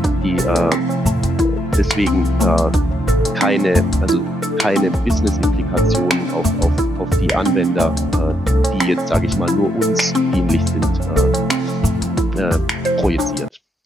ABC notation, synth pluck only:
X:1
M:4/4
L:1/16
Q:"Swing 16ths" 1/4=89
K:F
V:1 name="Synth pluck"
D2 A z C z A, z E z A z C z A, z | D2 A z C z A, z E z A z C z A, z | D2 A z C z A, z E z A z C z A, z | D2 A z C z A, z E z A z C z A, z |
D2 A z C z A, z E z G z c2 D2 |]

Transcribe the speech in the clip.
die äh, deswegen äh, keine, also keine Business-Implikationen auf, auf, auf die Anwender, äh, die jetzt, sage ich mal, nur uns dienlich sind, äh, äh, projiziert.